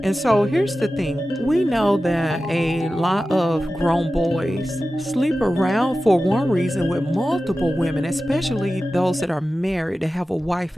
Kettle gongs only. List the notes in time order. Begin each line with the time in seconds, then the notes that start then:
Already playing: D#4
0.31 C3
0.80 C#4
1.30 C4
1.81 C#4
2.31 D#3
2.81 C#4
3.30 D#4
3.81 C#4
4.30 C3
4.81 C#4
5.31 C4
5.80 C#4
6.31 C3
6.81 C#4
7.32 C4
7.82 C#4
8.32 C3
8.82 C#4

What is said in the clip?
And so here's the thing we know that a lot of grown boys sleep around for one reason with multiple women, especially those that are married to have a wife